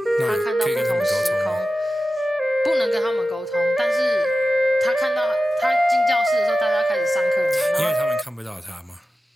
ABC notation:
X:1
M:6/8
L:1/16
Q:3/8=44
K:Cm
V:1 name="Clarinet"
B A B c d2 e3 d c2 | B3 c d2 c3 d e2 | f3 e d2 c3 d e2 |]